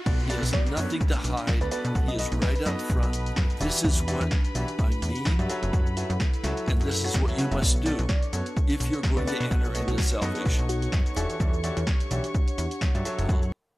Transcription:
0.06 B1 B3 D4 F#4 A4 B4 D5 B5, kick, crash, downlifter, cabasa
0.19 cabasa
0.30 B3 F#4 A4 B4 D5, open hi-hat, cabasa
0.43 B1, closed hi-hat, cabasa
0.53 D5, kick, snare, cabasa
0.63 B4, closed hi-hat
0.67 cabasa
0.77 F#2 B3 F#4 A4 B4 C#5, open hi-hat, cabasa
0.90 A5, closed hi-hat, cabasa
1.01 kick, cabasa
1.14 closed hi-hat, cabasa
1.24 B1, open hi-hat, cabasa
1.37 closed hi-hat, cabasa
1.47 kick, snare, cabasa
1.61 D2 B3 F#4 A4 B4 D5, closed hi-hat, cabasa
1.71 B3 F#4 A4 B4 D5, open hi-hat, cabasa
1.85 B2, closed hi-hat, cabasa
1.95 B1 B3 D#4 F#4 A4 B4 F#5, kick, cabasa
2.08 D#5, cabasa
2.19 B3 F#4 A4 B4 D#5, open hi-hat, cabasa
2.32 B1, closed hi-hat, cabasa
2.42 B4, kick, snare, cabasa
2.56 B4, closed hi-hat, cabasa
2.65 F#2 B3 F#4 A4 B4 D#5, snare, open hi-hat, cabasa
2.79 closed hi-hat, cabasa
2.90 B1, kick, cabasa
3.03 B1, closed hi-hat, cabasa
3.13 open hi-hat, cabasa
3.26 closed hi-hat, cabasa
3.36 F#2, kick, snare, cabasa
3.50 closed hi-hat, cabasa
3.60 E1 E3 D4 F#4 G4 D5 E5, open hi-hat, cabasa
3.74 closed hi-hat, cabasa
3.84 E2 E3 F#4 G4 D5 E5, kick, cabasa
3.98 cabasa
4.08 E3 F#4 G4 D5 E5, open hi-hat, cabasa
4.21 E2, closed hi-hat, cabasa
4.31 kick, snare, cabasa
4.35 F#5
4.45 closed hi-hat, cabasa
4.55 B1 E3 F#4 G4 D5 E5, open hi-hat, cabasa
4.68 closed hi-hat, cabasa
4.79 kick, cabasa
4.92 closed hi-hat, cabasa
5.02 E2, open hi-hat, cabasa
5.15 closed hi-hat, cabasa
5.25 kick, snare, cabasa
5.39 G2 F#3 F#4 G4 D5 E5, closed hi-hat, cabasa
5.50 F#3 E4 F#4 A4 C#5 E5, open hi-hat, cabasa
5.63 F#1, closed hi-hat, cabasa
5.69 A4
5.73 F#2 F#3 F#4 A4 C#5 F#5, kick, cabasa
5.87 cabasa
5.97 F#3 F#4 A4 C#5 E5, open hi-hat, cabasa
6.10 F#2, closed hi-hat, cabasa
6.20 kick, snare, cabasa
6.34 closed hi-hat, cabasa
6.44 C#2 F#3 F#4 A4 C#5 E5, snare, open hi-hat, cabasa
6.57 closed hi-hat, cabasa
6.68 F#2, kick, cabasa
6.81 F#2, closed hi-hat, cabasa
6.91 open hi-hat, cabasa
7.04 F#3 F#4 A4 C#5 F#5, cross-stick, closed hi-hat, cabasa
7.14 E2, kick, snare, cabasa
7.28 F#3 F#4 A4 C#5 E5, closed hi-hat, cabasa
7.38 C#3 B3 F#4 A4 C#5 F#5, open hi-hat, cabasa
7.51 F#1 B3 F#4 A4 C#5 E5, closed hi-hat, cabasa
7.62 B1 B3 D4 F#4 A4 B4 C#5 D5 C#6, kick, cabasa
7.75 cabasa
7.80 A5
7.86 B3 F#4 A4 B4 D5, open hi-hat, cabasa
7.90 B4
7.99 B1, closed hi-hat, cabasa
8.09 D5, kick, snare, cabasa
8.23 closed hi-hat, cabasa
8.33 F#2 B3 F#4 A4 B4 C#5, open hi-hat, cabasa
8.46 closed hi-hat, cabasa
8.57 kick, cabasa
8.70 closed hi-hat, cabasa
8.80 B1, open hi-hat, cabasa
8.93 closed hi-hat, cabasa
9.03 kick, snare, cabasa
9.17 D2 B3 F#4 A4 B4 D5, closed hi-hat, cabasa
9.27 B3 F#4 A4 B4 D5, open hi-hat, cabasa
9.40 B2, closed hi-hat, cabasa
9.51 B1 B3 D#4 F#4 A4 B4 F#5, kick, cabasa
9.64 cabasa
9.75 B3 F#4 A4 B4 D#5, open hi-hat, cabasa
9.88 B1 F#4, closed hi-hat, cabasa
9.98 F#4, kick, snare, cabasa
10.12 closed hi-hat, cabasa
10.21 F#2 B3 F#4 A4 B4 D#5, snare, open hi-hat, cabasa
10.35 closed hi-hat, cabasa
10.46 B1, kick, cabasa
10.59 B1, closed hi-hat, cabasa
10.69 F#4, open hi-hat, cabasa
10.82 F#4, closed hi-hat, cabasa
10.92 F#2, kick, snare, cabasa
11.06 closed hi-hat, cabasa
11.16 E1 E3 D4 F#4 G4 A4 D5 E5, open hi-hat, cabasa
11.30 closed hi-hat, cabasa
11.39 E2 E3 F#4 G4 D5 E5, kick, cabasa
11.53 cabasa
11.64 E3 F#4 G4 D5 E5, open hi-hat, cabasa
11.77 E2, closed hi-hat, cabasa
11.86 F#5, kick, snare, cabasa
12.00 closed hi-hat, cabasa
12.11 B1 E3 F#4 G4 D5 E5, open hi-hat, cabasa
12.24 closed hi-hat, cabasa
12.35 kick, cabasa
12.48 closed hi-hat, cabasa
12.58 E2, open hi-hat, cabasa
12.71 closed hi-hat, cabasa
12.81 kick, snare, cabasa
12.95 G2 F#3 F#4 G4 D5 E5, closed hi-hat, cabasa
13.05 F#3 E4 F#4 A4 C#5 E5, open hi-hat, cabasa
13.18 F#1, closed hi-hat, cabasa
13.28 F#2 F#3 F#4 A4 C#5 F#5, kick, cabasa
13.42 cabasa

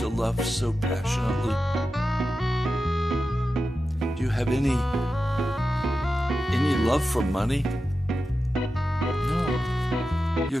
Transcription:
0.12 A#1
0.38 A#3 C#4 F#4 A#4
0.57 G#1
0.83 F#1 A#3 C#4 F#4 A#4
1.04 B1 B3
1.29 G#1 B3 D#4 F#4
1.48 F#1 C#4
1.75 B3 C#4 D#4 F#4
1.93 A#1 D#4
2.20 B3 D#4 F#4
2.37 B1 F#4, muted hollow-body jazz guitar stroke
2.65 B3 D#4 F#4 G#4
2.85 E2
3.11 C#2 B3 E4 G#4
3.31 B1
3.56 B3 E4 G#4
3.76 D#2
4.01 B3 E4 G#4
4.19 G#1, muted hollow-body jazz guitar stroke
4.47 B3 E4 G#4
4.66 C#2 B3
4.93 A#1 B3 F4 G#4
5.13 G#1 C#4
5.38 B3 F4 G#4
5.58 B1 D#4
5.84 C#2 B3 F4 G#4
6.02 C#2 F4, muted hollow-body jazz guitar stroke
6.30 B3 F4 F#4 G#4
6.48 F#2
6.74 D#2 A#3 C#4 F#4
6.93 C#2
7.20 A#3 C#4 F#4
7.39 A#1
7.65 A#3 C#4 F#4
7.84 F#1
8.09 A#3 C#4 F#4
8.29 B1
8.55 G#1 B3 D#4 F#4 B4
8.74 F#1 D#4
9.01 B3 D#4 F#4 G#4 B4
9.20 A#1
9.47 B1 B3 D#4 F#4 B4
9.65 B1, muted hollow-body jazz guitar stroke
9.91 B3 D#4 E4 F#4 B4
10.11 E2
10.36 C#2 B3 E4 G#4 B4

